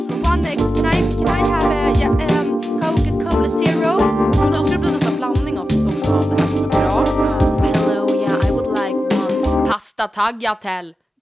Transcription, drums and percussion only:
0.09 snare
0.24 closed hi-hat
0.43 snare
0.59 closed hi-hat
0.77 closed hi-hat
0.92 snare, closed hi-hat
1.11 closed hi-hat
1.27 snare, closed hi-hat
1.45 closed hi-hat
1.61 closed hi-hat
1.95 kick, closed hi-hat
2.13 kick
2.28 snare, closed hi-hat
2.63 closed hi-hat
2.82 snare
2.97 kick, closed hi-hat
3.31 closed hi-hat
3.65 snare, closed hi-hat
3.84 snare
3.99 closed hi-hat
4.33 kick, closed hi-hat
4.67 closed hi-hat
4.86 snare
5.01 snare, closed hi-hat
5.35 kick, closed hi-hat
5.70 closed hi-hat
5.89 snare
6.04 closed hi-hat
6.22 closed hi-hat
6.38 snare, closed hi-hat
6.56 closed hi-hat
6.72 snare, closed hi-hat
6.90 closed hi-hat
7.06 closed hi-hat
7.40 kick, closed hi-hat
7.58 kick
7.74 snare, closed hi-hat
8.08 closed hi-hat
8.27 snare
8.42 kick, closed hi-hat
8.76 closed hi-hat
9.10 snare, closed hi-hat
9.29 snare
9.44 closed hi-hat

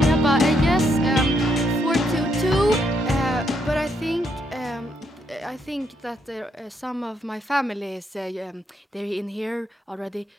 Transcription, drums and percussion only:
0.02 kick, closed hi-hat
0.40 snare, closed hi-hat
0.59 kick
0.79 closed hi-hat
1.17 kick, closed hi-hat
1.37 snare
1.56 closed hi-hat
1.94 snare, closed hi-hat
2.33 closed hi-hat
2.52 kick
2.72 closed hi-hat
3.09 kick, closed hi-hat
3.47 snare, closed hi-hat
3.67 kick
3.87 closed hi-hat
4.24 kick, closed hi-hat
4.64 closed hi-hat
5.02 snare, closed hi-hat
5.40 snare, closed hi-hat
5.60 kick
5.80 closed hi-hat
6.17 kick, closed hi-hat
6.39 snare
6.57 snare, closed hi-hat
6.75 kick
6.97 snare
7.15 snare

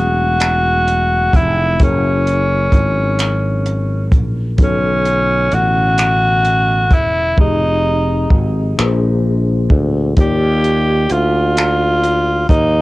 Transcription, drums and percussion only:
0.40 finger snap, closed hi-hat
0.88 closed hi-hat
1.33 kick, closed hi-hat
1.80 kick, closed hi-hat
2.27 closed hi-hat
2.72 kick, closed hi-hat
3.19 finger snap, closed hi-hat
3.66 closed hi-hat
4.12 kick, closed hi-hat
4.58 kick, closed hi-hat
5.05 closed hi-hat
5.52 closed hi-hat
5.98 finger snap, closed hi-hat
6.45 closed hi-hat
6.91 kick, closed hi-hat
7.38 kick
8.30 kick
8.79 finger snap
9.70 kick
10.16 kick, closed hi-hat
10.64 closed hi-hat
11.10 closed hi-hat
11.57 finger snap, closed hi-hat
12.04 closed hi-hat
12.49 kick, closed hi-hat

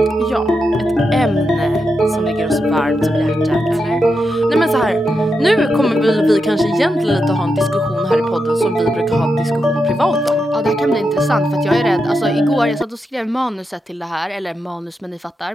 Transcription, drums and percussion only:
0.10 kendang slap
0.48 kendang high
0.75 kendang high, kendang low
0.88 kendang slap
1.00 kendang low
1.12 kendang slap
1.38 kendang slap
1.63 kendang slap
1.75 kendang high, kendang low
1.88 kendang slap
2.14 kendang slap
2.52 kendang high, kendang low
2.77 kendang high
2.90 kendang slap
3.03 kendang low
3.15 kendang slap
3.41 kendang slap
3.54 kendang high, kendang low
3.67 kendang slap
3.93 kendang slap
4.17 kendang slap
4.44 kendang slap
4.56 kendang high
4.70 kendang slap
4.82 kendang high, kendang low
4.96 kendang slap
5.08 kendang low
5.20 kendang slap
5.46 kendang slap
5.60 kendang low
5.72 kendang low
5.85 kendang high
5.96 kendang high
6.23 kendang slap
6.61 kendang high, kendang low
6.99 kendang slap
7.11 kendang low
7.24 kendang slap
7.49 kendang slap
7.61 kendang high, kendang low
7.74 kendang slap
7.86 kendang low
7.99 kendang slap
8.25 kendang slap
8.62 kendang high
8.87 kendang high, kendang low
9.00 kendang slap
9.13 kendang low
9.26 kendang slap
9.51 kendang slap
9.76 kendang slap
9.89 kendang high, kendang low
10.02 kendang slap
10.28 kendang slap
10.65 kendang high, kendang low
10.92 kendang high
11.06 kendang slap
11.18 kendang low
11.32 kendang slap
11.58 kendang slap
11.71 kendang high, kendang low
11.85 kendang slap
11.99 kendang high, kendang low
12.12 kendang slap
12.41 kendang slap
12.68 kendang slap

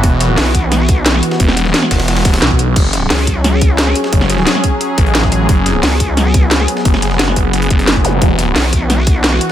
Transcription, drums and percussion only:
0.03 kick, closed hi-hat
0.21 snare, closed hi-hat
0.38 snare, closed hi-hat, open hi-hat
0.46 snare
0.55 kick, closed hi-hat
0.72 snare, closed hi-hat
0.89 kick, closed hi-hat
1.06 snare, closed hi-hat
1.14 snare
1.23 closed hi-hat
1.31 snare
1.40 kick, closed hi-hat
1.48 snare
1.57 snare, closed hi-hat
1.66 snare
1.74 snare, closed hi-hat
1.83 snare
1.91 kick, snare, closed hi-hat, open hi-hat
2.00 snare, open hi-hat
2.08 snare, closed hi-hat, open hi-hat
2.17 snare, open hi-hat
2.25 kick, snare, closed hi-hat, open hi-hat
2.34 snare, open hi-hat
2.42 snare, closed hi-hat
2.51 kick
2.59 closed hi-hat
2.76 kick, closed hi-hat, crash
2.93 snare, closed hi-hat
3.10 snare, closed hi-hat, open hi-hat
3.19 snare
3.27 kick, closed hi-hat
3.44 snare, closed hi-hat
3.61 kick, closed hi-hat
3.78 snare, closed hi-hat
3.87 snare
3.95 closed hi-hat
4.04 snare
4.13 kick, closed hi-hat
4.21 snare
4.30 snare, closed hi-hat
4.38 snare
4.47 snare, closed hi-hat
4.55 snare
4.64 kick, closed hi-hat
4.81 closed hi-hat
4.98 kick, closed hi-hat
5.06 closed hi-hat
5.15 snare, closed hi-hat
5.23 kick, snare
5.32 closed hi-hat
5.49 kick, closed hi-hat
5.66 snare, closed hi-hat
5.83 snare, closed hi-hat, open hi-hat
5.92 snare
6.00 kick, closed hi-hat
6.17 snare, closed hi-hat
6.34 kick, closed hi-hat
6.51 snare, closed hi-hat
6.60 snare
6.68 closed hi-hat
6.77 snare
6.85 kick, closed hi-hat
6.94 snare
7.02 snare, closed hi-hat
7.11 snare
7.19 snare, closed hi-hat
7.28 snare
7.36 kick, closed hi-hat
7.53 snare, closed hi-hat
7.62 closed hi-hat
7.70 kick, closed hi-hat
7.79 snare, closed hi-hat
7.87 snare, closed hi-hat
7.96 kick
8.05 snare, closed hi-hat
8.22 kick, closed hi-hat
8.39 snare, closed hi-hat
8.56 snare, closed hi-hat, open hi-hat
8.64 snare
8.73 kick, closed hi-hat
8.90 snare, closed hi-hat
9.07 kick, closed hi-hat
9.24 snare, closed hi-hat
9.32 snare
9.41 closed hi-hat

